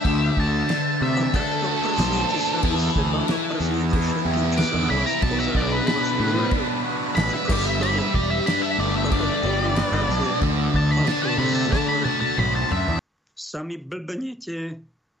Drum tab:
CC |x---x---x---x---|x---x---x---x---|x---x---x---x-x-|x---x---x---x---|
SD |----o-------o---|----o-------o---|----o-------o---|----o-------o---|
T1 |----------------|----------------|----------------|----------------|
T2 |----------------|----------------|----------------|----------------|
FT |----------------|----------------|----------------|----------------|
BD |o-o-----o-------|o-o-----o-------|o-o-----o-----o-|--o-----o-------|

CC |x---x-----------|
SD |----o---o-------|
T1 |----------oo----|
T2 |------------o---|
FT |--------------oo|
BD |o-o-----o-------|